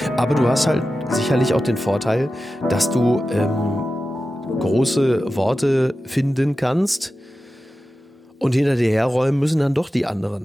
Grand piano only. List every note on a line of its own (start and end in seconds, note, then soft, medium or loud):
0.00 0.33 D#3 loud
0.00 0.34 A3 medium
0.00 0.35 B3 medium
0.00 0.36 C4 medium
0.00 1.12 F#4 loud
0.00 1.12 G#4 medium
0.00 0.17 A4 medium
0.33 1.10 D#3 medium
0.33 1.10 A3 medium
0.33 1.09 B3 medium
0.33 1.11 C4 medium
0.33 1.11 A4 medium
1.09 2.31 E3 medium
1.09 2.32 G#3 medium
1.09 2.32 B3 medium
1.09 2.32 D4 medium
1.09 2.33 F#4 loud
2.61 3.16 E3 medium
2.61 2.68 G3 medium
2.61 3.17 B3 medium
2.61 3.18 D4 medium
2.61 3.18 E4 medium
2.61 2.80 B4 medium
2.68 3.20 G#3 medium
2.82 2.99 D5 medium
3.00 3.36 E5 medium
3.37 4.20 E3 medium
3.37 4.20 G#3 medium
3.37 4.21 B3 medium
3.37 4.21 D4 medium
3.37 4.21 E4 medium
3.37 3.56 F#5 medium
3.57 3.75 G#5 medium
3.77 4.12 B5 medium
4.15 4.50 A5 medium
4.46 7.71 E3 medium
4.46 7.75 A3 medium
4.53 7.78 B3 medium
4.53 7.82 C#4 medium
4.60 7.85 F#4 medium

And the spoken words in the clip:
Aber du hast halt sicherlich auch den Vorteil, dass du ähm, große Worte finden kannst Und hinter dir herräumen müssen dann doch die anderen.